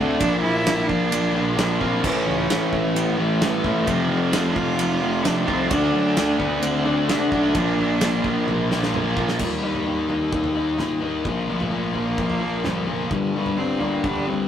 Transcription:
Already playing: picked electric bass D2, distorted electric guitar D3 A3 D4 F#4, cello C4
0.00 distorted electric guitar D3 A3 D4
0.20 picked electric bass A#1, distorted electric guitar A#2 F3 A#3 D4 F4, cello D4, kick, ride bell
0.24 distorted electric guitar A#3
0.42 picked electric bass A#1, cello E4
0.66 picked electric bass A#1, snare, ride bell
0.87 picked electric bass A#1, cello D4, kick
1.12 picked electric bass A#1, ride bell
1.35 distorted electric guitar A#2 F3 A#3
1.57 picked electric bass A#1, distorted electric guitar A#2 F3, cello D4, snare, ride bell
1.61 distorted electric guitar A#3
1.80 picked electric bass A#1, distorted electric guitar A#2 F3 A#3 D4 F4, cello C4, kick
2.02 picked electric bass A1, distorted electric guitar A2 E3 A3 C#4, cello C#4, kick, crash
2.06 distorted electric guitar A3 E4
2.28 picked electric bass C#2
2.50 picked electric bass A1, snare, ride bell
2.72 picked electric bass A1, cello A3, kick
2.94 picked electric bass A1, cello B3, ride bell
3.17 picked electric bass A1, distorted electric guitar E3 A3, cello A3
3.22 distorted electric guitar A2
3.40 picked electric bass G2, distorted electric guitar A2 E3, snare, ride bell
3.45 distorted electric guitar A3
3.64 picked electric bass G1, distorted electric guitar A2 E3 A3 C#4 E4, cello A3, kick
3.86 picked electric bass F1, distorted electric guitar F2 C3 F3 A3 C4 F4, cello C4, kick, ride bell
3.90 distorted electric guitar F3
4.09 picked electric bass F1, cello C4
4.32 picked electric bass F1, snare, ride bell
4.55 picked electric bass F1, cello F4, kick
4.79 picked electric bass F1, ride bell
5.02 distorted electric guitar F2 C3 F3
5.24 picked electric bass F1, distorted electric guitar F2 C3 F3, cello D4, snare, ride bell
5.47 picked electric bass C2, distorted electric guitar F3 A3 C4 F4, cello C4, kick
5.70 picked electric bass D2, distorted electric guitar D3 A3 D4, cello D4, kick, ride bell
5.74 distorted electric guitar F#4
5.94 picked electric bass F#2
6.16 picked electric bass D2, snare, ride bell
6.39 picked electric bass D2, cello B3, kick
6.60 picked electric bass D2, cello C4, ride bell
6.85 picked electric bass D2, distorted electric guitar D3 A3 D4
7.07 picked electric bass C3, distorted electric guitar D3, cello D4, snare, ride bell
7.11 distorted electric guitar A3 D4
7.30 picked electric bass B1, cello D4, distorted electric guitar D4 F#4, kick
7.34 distorted electric guitar D3 A3
7.54 picked electric bass A#1, distorted electric guitar A#2 F3 A#3 D4 F4, kick, ride bell
7.78 picked electric bass A#1
8.01 picked electric bass A#1, snare, ride bell
8.24 picked electric bass A#1, kick
8.47 picked electric bass A#1, high tom
8.70 distorted electric guitar F3 A#3, snare
8.74 distorted electric guitar A#2
8.83 snare
8.92 picked electric bass A#1, distorted electric guitar A#2 F3, mid tom
8.96 distorted electric guitar A#3
9.17 picked electric bass A#1, distorted electric guitar A#2 F3 A#3 D4 F4, kick
9.28 snare
9.39 picked electric bass D#2, distorted electric guitar D#3 A#3 D#4, cello G3, clean electric guitar G3, kick, floor tom, crash
9.62 picked electric bass D#2, distorted electric guitar D#3 A#3 D#4, clean electric guitar G3
9.75 floor tom, mid tom
9.86 picked electric bass D#2, distorted electric guitar D#3 A#3 D#4
10.08 distorted electric guitar D#3 A#3 D#4, clean electric guitar G3, floor tom
10.32 picked electric bass D#2, distorted electric guitar D#3 A#3 D#4, kick
10.44 floor tom
10.55 distorted electric guitar D#3 A#3 D#4, clean electric guitar G3
10.78 picked electric bass A#2, distorted electric guitar D#3 A#3 D#4, clean electric guitar G3, snare, floor tom, mid tom
11.01 picked electric bass D#2, distorted electric guitar D#3 A#3 D#4, clean electric guitar G3
11.25 picked electric bass A#1, distorted electric guitar A#2 F3 A#3, clean electric guitar D3 D4, cello F3, kick, floor tom
11.47 picked electric bass A#1, distorted electric guitar A#2 F3 A#3, cello A3, clean electric guitar D4
11.60 floor tom, mid tom
11.71 picked electric bass A#1, distorted electric guitar A#2 F3 A#3
11.94 distorted electric guitar A#2 F3 A#3, cello A#3, clean electric guitar D4, floor tom
12.18 picked electric bass A#1, distorted electric guitar A#2 F3 A#3, kick
12.30 floor tom
12.40 distorted electric guitar A#2 F3 A#3, clean electric guitar D4
12.64 picked electric bass F2, distorted electric guitar A#2 F3 A#3, clean electric guitar D3 D4, cello G3, snare, floor tom, mid tom
12.86 picked electric bass F1, distorted electric guitar A#2 F3 A#3, cello F3, clean electric guitar D4
13.10 picked electric bass G1, distorted electric guitar G2 D3 G3, clean electric guitar A#3 D4, kick, floor tom
13.33 picked electric bass G1, distorted electric guitar G2 D3 G3, clean electric guitar A#3 D4
13.46 floor tom, mid tom
13.56 picked electric bass G1, distorted electric guitar G2 D3 G3, cello C4
13.79 distorted electric guitar G2 D3 G3, cello A#3, clean electric guitar A#3 D4, floor tom
14.04 picked electric bass G1, distorted electric guitar G2 D3 G3, cello D4, kick
14.15 floor tom
14.25 distorted electric guitar G2 D3 G3, clean electric guitar A#3 D4, cello C4

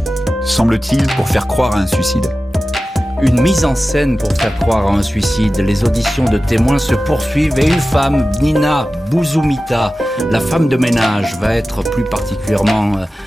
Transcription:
Already playing: 808-style bass G1
0.06 upright piano B4, closed hi-hat
0.16 closed hi-hat
0.27 808-style bass C2, upright piano C5, kick, closed hi-hat
0.58 upright piano D5, closed hi-hat
0.68 808-style bass B1
0.89 upright piano D#5, closed hi-hat
0.94 closed hi-hat
0.99 808-style bass C3, kick, closed hi-hat
1.04 closed hi-hat
1.10 upright piano G5, clap
1.30 808-style bass C2, upright piano G5, kick
1.41 closed hi-hat
1.51 upright piano D#5
1.72 closed hi-hat
1.92 808-style bass C2, upright piano C5, kick, closed hi-hat
2.23 upright piano D5, closed hi-hat
2.54 808-style bass C2, upright piano D#5, kick, closed hi-hat
2.61 closed hi-hat
2.68 closed hi-hat
2.75 upright piano G5, clap
2.96 808-style bass C2, upright piano G5, kick, closed hi-hat
3.17 upright piano D#5
3.27 808-style bass C2, kick, closed hi-hat
3.37 upright piano C5, closed hi-hat
3.48 closed hi-hat
3.58 808-style bass G1, upright piano B4, kick, closed hi-hat
3.89 upright piano C5, closed hi-hat
4.20 upright piano D5, closed hi-hat
4.25 closed hi-hat
4.30 808-style bass G1, kick, closed hi-hat
4.35 closed hi-hat
4.41 upright piano F5, clap
4.51 808-style bass B1
4.61 808-style bass D2, upright piano F5, kick
4.72 closed hi-hat
4.82 upright piano D5
5.03 closed hi-hat
5.23 808-style bass G1, upright piano B4, kick, closed hi-hat
5.54 upright piano C5, closed hi-hat
5.85 808-style bass G1, upright piano D5, kick, closed hi-hat
5.96 closed hi-hat
6.06 upright piano F5, clap
6.16 808-style bass G2
6.26 808-style bass G1, upright piano F5, kick, closed hi-hat
6.47 808-style bass G2, upright piano D5
6.58 808-style bass G1, kick, closed hi-hat
6.68 upright piano B4, closed hi-hat
6.79 closed hi-hat
6.89 808-style bass C2, upright piano C5, kick, closed hi-hat
7.20 upright piano D5, closed hi-hat
7.30 808-style bass B1
7.51 upright piano D#5, closed hi-hat
7.56 closed hi-hat
7.61 808-style bass C3, kick, closed hi-hat
7.66 closed hi-hat
7.72 upright piano G5, clap
7.92 808-style bass C2, upright piano G5, kick
8.03 closed hi-hat
8.13 upright piano D#5
8.34 closed hi-hat
8.55 upright piano C5
8.85 upright piano D5
9.17 upright piano D#5
9.37 upright piano G5
9.58 upright piano G5
9.79 upright piano D#5
10.00 upright piano C5
10.17 felt piano B2 F3 D4, upright piano B4, closed hi-hat
10.23 felt piano G4
10.51 upright piano C5, closed hi-hat
10.82 upright piano D5, closed hi-hat
10.87 closed hi-hat
10.92 closed hi-hat
10.97 closed hi-hat
11.03 upright piano F5, clap
11.23 upright piano F5
11.34 closed hi-hat
11.44 upright piano D5
11.65 closed hi-hat
11.85 upright piano B4, closed hi-hat
12.16 upright piano C5, closed hi-hat
12.47 upright piano D5, closed hi-hat
12.58 closed hi-hat
12.68 upright piano F5, clap

